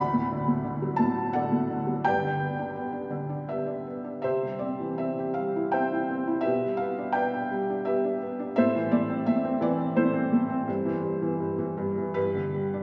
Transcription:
Already playing: D2 D5 F#5 B5
0.13 A2
0.32 D3
0.48 A3
0.65 D3
0.82 F#3
0.96 A2 A5
1.16 F#4
1.33 D3 A4 D5 F#5
1.52 A3
1.70 D3
1.87 F#3
2.04 G2 B4 D5 G5
2.23 D3
2.40 B3
2.59 D4
2.76 B3
2.92 D4
3.11 D3
3.29 D4
3.48 B3 G4 B4 E5
3.66 D4
3.86 B3
4.04 D4
4.22 C3 G4 C5 E5
4.43 G3
4.59 C4 D5
4.80 E3
4.98 C4 E5
5.19 G4
5.34 G3 F5
5.56 E4
5.72 C4 C5 E5 G5
5.92 E4
6.10 C4
6.27 E4
6.41 G4 B4 E5
6.46 B2
6.63 G3
6.77 F5
6.81 B3
6.98 D4
7.12 B4 D5 G5
7.17 B3
7.34 D4
7.51 G3
7.70 D4
7.85 B3 G4 B4 E5
8.04 D4
8.22 B3
8.39 D4
8.56 A2 A4 C5 E5
8.76 E3
8.91 A3 D5
9.10 C4
9.26 A3 E5
9.45 C4
9.61 E3 D5
9.78 C4
9.96 A3 E4 A4 C5
10.14 C4
10.33 A3
10.49 C4
10.67 G2
10.85 E3
11.03 G2
11.22 E3
11.40 G2
11.58 E3
11.77 G2
11.97 E3
12.14 G2 B4
12.35 D3
12.54 G3
12.74 D4

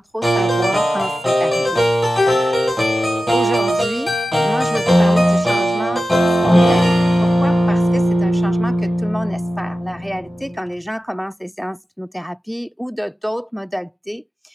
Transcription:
0.22 A#2 A#3 D5
0.49 C5
0.62 D5
0.73 D3 D#5
1.00 F5
1.24 C3 D#5
1.51 D5
1.65 C5
1.76 A#2 A#3 A#4
2.03 A4
2.16 G4
2.27 C3 A4
2.53 A#4
2.68 C5
2.77 A2 D5
3.04 D#5
3.27 A#2 A#3 F5
3.54 D5
3.68 D#5
3.79 A#3 F5
4.07 G5
4.32 D#3 A#3 F5
4.60 D#5
4.75 D5
4.86 F2 A#3 C5
5.16 D#5
5.45 A#2 D5
5.96 C5
6.10 F2 A3 C5
6.43 A#1
6.50 F2
6.56 F3
6.62 A#3
6.68 D4
6.74 F4
6.82 A#4

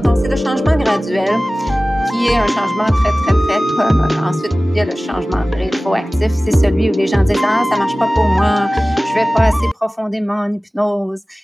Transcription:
Already playing: C3 A#3 A#4
0.02 G1 G3 C4 D4 F4 G4 A4, kick, closed hi-hat
0.07 A#4 C5
0.30 C5
0.45 closed hi-hat
0.55 D5
0.66 A#1, kick, cross-stick
0.86 D6, snare, closed hi-hat
1.26 C6, closed hi-hat
1.49 A#5
1.67 G1 G5, closed hi-hat
2.07 C6, closed hi-hat
2.28 F1, cross-stick
2.48 snare, closed hi-hat
2.88 D2 D6, kick, closed hi-hat
3.26 D#2 F3 G3 D4 D#4 F4, kick, closed hi-hat
3.30 G4 A4 D#6
3.69 D#3, closed hi-hat
3.90 D#3, kick, cross-stick
4.10 snare, closed hi-hat
4.51 F2, closed hi-hat
4.91 F4, closed hi-hat
5.12 A1
5.17 A4
5.32 A1, closed hi-hat
5.42 C5
5.52 cross-stick
5.72 snare, closed hi-hat
6.12 D2, closed hi-hat
6.51 D#2 C3 G3 A#3 C4 D4 D#4 G4 D5, kick, closed hi-hat
6.57 A#4
6.94 closed hi-hat
7.14 G2, kick, cross-stick
7.35 C6, snare, closed hi-hat
7.75 A#5, closed hi-hat
7.97 A#5
8.16 D#2 A#4, closed hi-hat
8.38 G5
8.56 closed hi-hat
8.77 D2, cross-stick
8.97 A#5, snare, closed hi-hat
9.37 D2, kick, closed hi-hat
9.53 D6
9.60 C6

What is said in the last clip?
Donc, c'est le changement graduel qui est un changement très, très, très commun. Ensuite, il y a le changement rétroactif. C'est celui où les gens disent, ah, ça marche pas pour moi, je vais pas assez profondément en hypnose,